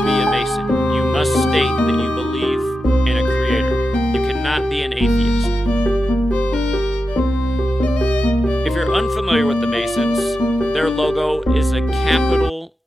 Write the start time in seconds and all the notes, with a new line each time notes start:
Already playing: G#1 C3 G#3 G#4 G5
0.05 D#4 G5
0.27 G5
0.69 D#2 G3 C4 D#4 G4 C5
0.91 C6
1.14 G4
1.35 C4 G5
1.56 G4
1.61 D#6
1.78 A#3 D#5
1.99 G4
2.21 D#4
2.42 F4 G4
2.64 G4
2.84 C2 C4 C5
3.25 G4 G6
3.30 A#6
3.35 C7
3.50 C4
3.71 G4
3.93 A#3 G5
4.14 G4
4.35 D#4
4.57 G4
5.00 G1 A#3 A#4
5.44 F4
5.66 A#3 D5
5.86 G4
6.08 A#3
6.31 G4 C5
6.52 D4 A#4
6.73 G4
7.08 D5
7.16 C2 C4 C5
7.59 G4
7.80 C4 D#5
7.88 D5
7.97 D#5
8.01 G4
8.23 A#3
8.44 G4 D5
8.66 D#4 C5
8.87 G4 D6
9.30 G1 A#3 D5
9.74 F4
9.96 A#3
10.18 G4
10.40 A#3
10.61 G4 D5
10.81 D4
11.03 G4
11.45 C2 C3 A#3 C4 D#4 G4
11.89 G4 G5
12.11 C4
12.31 G4